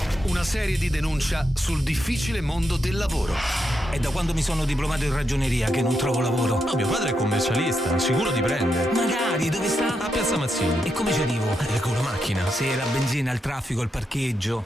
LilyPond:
<<
  \new Staff \with { instrumentName = "Supersaw synth" } { \time 4/4 \key ees \mixolydian \tempo 4 = 128 r1 | r1 | r1 | <c' f' g'>8. <c' f' g'>8. <c' f' c''>8 r16 <c' f' g'>8. <c' f' g'>8 <c' f' g'>8 |
<c' f' g'>8. <c' f' g'>8. <c' f' c''>8 r16 <c' f' g'>8. <c' f' g'>8 <c' f' g'>8 | <bes ees' g'>8. <bes ees' g'>8. <bes ees' c''>8 r16 <bes ees' f'>8. <bes g'>8 <bes ees' g'>8 | <bes ees' g'>8. <bes ees' g'>8. <bes ees' c''>8 r16 <bes ees' f'>16 <bes ees' f'>8 r16 <bes ees' bes'>8. | }
  \new Staff \with { instrumentName = "Detuned saw bass" } { \clef bass \time 4/4 \key ees \mixolydian f,,1 | bes,,1 | ees,,1 | r1 |
r1 | r1 | r1 | }
  \new DrumStaff \with { instrumentName = "Drums" } \drummode { \time 4/4 r8 hho8 r16 hho16 hho8 r8 hho8 r8 hho8 | r8 hho8 r8 hho8 r8 hho8 r8 hho8 | r8 hho8 r16 hho16 hho8 r16 hho16 hho8 r8 hho8 | hh16 hh16 hho16 hh16 hh16 hh16 hho16 hh16 hh16 hh16 hho16 hh16 hh16 hh16 hho16 hh16 |
hh16 hh16 hho16 hh16 hh16 hho16 hho16 hh16 hh16 hh16 hho16 hh16 hh16 hh16 hho16 hh16 | <hh bd>16 hh16 hho16 hh16 <hh bd>16 hh16 hho16 hh16 <hh bd>16 hh16 hho16 hh16 <hh bd>16 hh16 hho16 hh16 | <hh bd>16 hh16 <hho bd>16 hh16 <hh bd>16 hho16 <hho bd>16 hh16 <hh bd>16 <hh bd>16 <hho bd>16 <hh bd>16 \tuplet 3/2 { sn8 sn8 sn8 } | }
>>